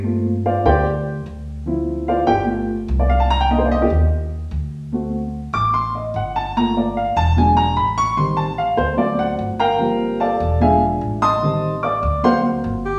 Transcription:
Already playing: G2
0.03 A3 A#3 C4 F4
0.46 F4 C5 D5 F5
0.65 D2 G4 C5 D5 G5
1.26 D2
1.66 F3 C4 E4
2.08 F4 C5 D5 F5
2.27 G1 G4 G5
2.46 A3 B3 F4
2.88 C2
3.00 D5
3.09 F5
3.20 A5
3.30 A#5
3.40 G5
3.50 A#3 D4 D#4 D#5
3.58 C5
3.65 D5
3.72 D#5
3.82 G4
3.90 D#2
4.51 D2
4.92 A3 C4 F#4
5.53 A1 D6
5.74 C6
5.95 D#5
6.14 G1 F#5
6.36 A5
6.56 A3 A#3 F4 A#5
6.77 D5
6.97 F5
7.16 E1 A5
7.37 F#3 G#3 D4 G#5
7.57 A#5
7.77 A1 B5
7.98 C#6
8.17 D#3 G3 C4 C6
8.37 A5
8.58 F5
8.77 D2 C5
8.97 F#3 A3 C4 D5
9.19 F#5
9.39 G1
9.60 A#4 F5 G5 A#5
9.79 F3 G3 A#3 C4
10.20 A4 D5 F5 A5
10.40 E1
10.60 F3 G#3 D4 G#4 E5 F5 G#5
11.01 A1
11.22 D#5 A5 C6 D#6
11.42 D#3 G3 C4
11.83 D5 D6
12.03 D2
12.23 F#3 A#3 C4 C5 F5 F#5 C6
12.64 G1
12.85 G4

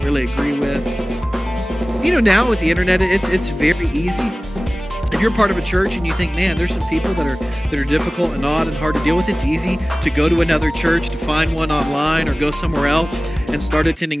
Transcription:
Already playing: A1 A3 A4 C5 E5
0.03 C4, kick
0.14 closed hi-hat, open hi-hat, high conga
0.27 A3, closed hi-hat
0.38 C4, snare, clap, closed hi-hat
0.51 A3, snare
0.62 E1, snare, closed hi-hat, open hi-hat
0.74 snare, closed hi-hat, high conga, low conga
0.86 A3, snare, closed hi-hat
0.99 E4, snare, closed hi-hat
1.10 A3, snare, closed hi-hat, open hi-hat
1.22 A1 C6, kick, closed hi-hat
1.34 G3 C6, snare, clap, closed hi-hat, open hi-hat
1.46 A5, closed hi-hat, high conga
1.56 closed hi-hat, open hi-hat, low conga
1.70 A1, snare, closed hi-hat
1.81 snare, closed hi-hat
1.88 snare, closed hi-hat
1.94 snare, closed hi-hat
1.99 snare, closed hi-hat
2.04 A1 G3, snare, closed hi-hat, open hi-hat, high conga
2.17 snare, closed hi-hat
2.28 A3, clap, closed hi-hat
2.41 G4, snare, closed hi-hat
2.52 A3, snare, open hi-hat
2.65 closed hi-hat, high conga, low conga
2.76 G1 G3 D4 F4 A#4, kick, closed hi-hat
2.89 snare
3.00 A#5, kick, closed hi-hat, open hi-hat
3.13 G1 G3, snare, closed hi-hat
3.23 D4, snare, clap, closed hi-hat
3.36 snare, high conga
3.48 closed hi-hat, open hi-hat
3.60 G1, snare, closed hi-hat
3.71 G3, closed hi-hat
3.84 A#3, kick
3.95 closed hi-hat, open hi-hat, high conga
4.08 G3 G5, closed hi-hat
4.19 A#3 G5, snare, clap, closed hi-hat
4.31 G3, snare
4.43 D1, closed hi-hat, open hi-hat
4.55 snare, closed hi-hat, high conga, low conga
4.66 G3 G4, kick, closed hi-hat
4.79 D4
4.91 G3 C6, closed hi-hat, open hi-hat
5.03 G1, kick, closed hi-hat
5.14 F3, snare, clap, closed hi-hat, open hi-hat
5.27 closed hi-hat, high conga
5.38 closed hi-hat, open hi-hat, low conga
5.50 G1, snare, closed hi-hat
5.61 closed hi-hat
5.74 kick
5.85 F1, snare, closed hi-hat, open hi-hat, high conga
5.98 A#1, closed hi-hat, low conga
6.09 F4, clap, closed hi-hat
6.22 G3, kick
6.33 G4, closed hi-hat, open hi-hat
6.46 closed hi-hat, high conga, low conga
6.57 A1 A3 A4 C5 E5, kick, closed hi-hat
6.70 snare
6.81 A5, kick, closed hi-hat, open hi-hat
6.93 A1 A3, snare, closed hi-hat
7.04 E4, snare, clap, closed hi-hat
7.17 A5, snare, high conga
7.29 closed hi-hat, open hi-hat
7.41 A1, snare, closed hi-hat
7.52 A3, closed hi-hat
7.65 C4, kick
7.76 closed hi-hat, open hi-hat, high conga
7.89 A3, closed hi-hat
7.99 C4, snare, clap, closed hi-hat
8.12 A3, snare
8.23 E1, snare, closed hi-hat, open hi-hat
8.37 snare, closed hi-hat, high conga, low conga
8.47 A3, closed hi-hat
8.59 E4, snare, closed hi-hat
8.72 A3, snare, open hi-hat
8.84 A1 C6, closed hi-hat
8.95 G3 C6, snare, clap, closed hi-hat, open hi-hat
9.07 A5, closed hi-hat, high conga
9.19 closed hi-hat, open hi-hat, low conga
9.32 A1, snare, closed hi-hat
9.42 kick, closed hi-hat
9.56 snare, closed hi-hat
9.66 G1, snare, closed hi-hat, open hi-hat, high conga
9.79 C2, closed hi-hat, low conga
9.90 G4, clap, closed hi-hat
10.03 A3, kick
10.14 A4, closed hi-hat, open hi-hat
10.27 closed hi-hat, high conga, low conga
10.38 G1 G3 D4 F4 A#4, kick, closed hi-hat
10.51 snare
10.62 A#5, kick, closed hi-hat, open hi-hat
10.74 G1 G3, snare, closed hi-hat
10.86 D4, snare, clap, closed hi-hat
10.98 snare, high conga
11.10 closed hi-hat, open hi-hat
11.22 G1, snare, closed hi-hat
11.33 G3, closed hi-hat
11.46 A#3, kick
11.57 closed hi-hat, open hi-hat, high conga
11.70 G3 G5, closed hi-hat
11.80 A#3 G5, snare, clap, closed hi-hat
11.94 G3, snare
12.04 D1, closed hi-hat, open hi-hat
12.17 snare, closed hi-hat, high conga, low conga
12.28 G3, kick, closed hi-hat
12.41 D4
12.52 G3 C6, closed hi-hat, open hi-hat
12.65 G1, kick, closed hi-hat
12.76 F3, snare, clap, closed hi-hat, open hi-hat
12.88 closed hi-hat, high conga
12.99 closed hi-hat, open hi-hat, low conga
13.12 G1, snare, closed hi-hat
13.24 closed hi-hat
13.37 kick
13.47 F1, snare, closed hi-hat, open hi-hat, high conga
13.60 A#1, closed hi-hat, low conga
13.71 F4, clap, closed hi-hat
13.84 G3, kick

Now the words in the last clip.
really agree with. You know, now with the internet, it's it's very easy if you're part of a church and you think, man, there's some people that are that are difficult and odd and hard to deal with, it's easy to go to another church, to find one online, or go somewhere else and start attending